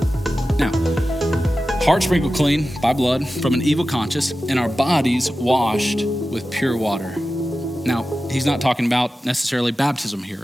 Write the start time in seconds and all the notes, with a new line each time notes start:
Already playing: F#2 C#3
0.02 E4, kick, closed hi-hat
0.14 E4, mid tom
0.26 E1 E4, cross-stick, open hi-hat
0.38 G#5, open hi-hat
0.50 G#4, kick, closed hi-hat
0.62 E4, cross-stick
0.73 E2 E4, mid tom, open hi-hat
0.85 B4, closed hi-hat
0.97 E4, kick, cross-stick, closed hi-hat
1.09 E5
1.21 E2 G#4, open hi-hat
1.33 E4, cross-stick, closed hi-hat, mid tom
1.45 B4, kick, closed hi-hat
1.57 E5
1.69 E1 G#5, cross-stick, open hi-hat
1.81 B4, closed hi-hat
1.92 F#2 C#3 F#4, impact
2.04 F#4
2.16 F#4
2.28 A5
2.40 F#4
2.52 F#4
2.64 C#5
2.76 A5
2.88 F#4
3.00 F#4
3.11 F#4
3.24 A5
3.35 E4 F#4
3.47 F#4
3.59 F#4
3.71 A4
3.83 F#4
3.95 F#4
4.07 F#4
4.19 A5
4.30 A4
4.43 F#4
4.54 F#4
4.66 C#5
4.78 F#4
4.90 F#5
5.02 F#4
5.14 A5
5.26 A4
5.38 F#4
5.50 F#4
5.62 C#5
5.73 E4 G#4
5.85 E4
5.97 E4
6.09 G#5
6.21 E4
6.33 E4
6.45 B4
6.57 G#5
6.69 E4
6.81 E4
6.92 E4
7.05 G#5
7.16 E4
7.28 E4
7.40 E4
7.52 G#4
7.64 E4
7.76 E4
7.88 E4
8.00 G#5
8.12 G#4
8.24 E4
8.35 E4
8.47 B4
8.59 E4